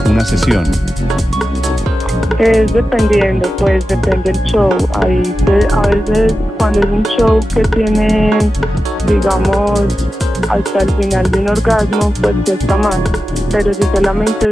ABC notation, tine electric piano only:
X:1
M:4/4
L:1/16
Q:"Swing 16ths" 1/4=133
K:Bbm
V:1 name="Tine electric piano"
[EG=Ad] z8 [EGAd] z4 [EGAd] z | [DABc]8- [DABc]2 [DABc] z3 [=D^FAB] z | [=D^FAB] z8 [DFAB] z6 | [EFGd]8- [EFGd]2 [EFGd] z3 [EG=Ad] z |
[EG=Ad] z8 [EGAd] z4 [EGAd] z | [DABc]8- [DABc]2 [DABc] z3 [=D^FAB] z | [=D^FAB] z8 [DFAB] z6 | [EFGd]8- [EFGd]2 [EFGd] z3 [EG=Ad] z |]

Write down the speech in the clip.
una sesión? Es dependiendo, pues depende del show. Ahí a veces cuando es un show que tiene, digamos, hasta el final de un orgasmo, pues cuesta más. Pero si solamente